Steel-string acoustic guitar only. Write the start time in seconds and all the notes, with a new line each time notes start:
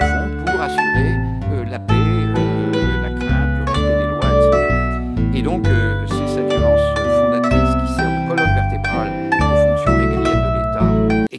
0.01 D3
0.47 D3 A3 D4 F#4
0.94 C3
1.41 G2
1.88 A2
2.35 E3 G3 C#4 E4
2.82 B2
3.29 C#3
3.76 D3
4.22 D3 A3 D4 F#4
4.53 D4 F#4
4.70 B2
5.17 A2
5.64 G2
6.10 D3 G3 B3 G4
6.57 A2
7.04 B2
7.51 C3
7.98 E3 G3 C4 E4
8.45 G2
8.91 E3 G3 C4 E4
9.40 D3
9.85 F#3 A3 E4 F#4
10.17 E4 F#4
10.33 A2
10.80 F#3 A3 E4 F#4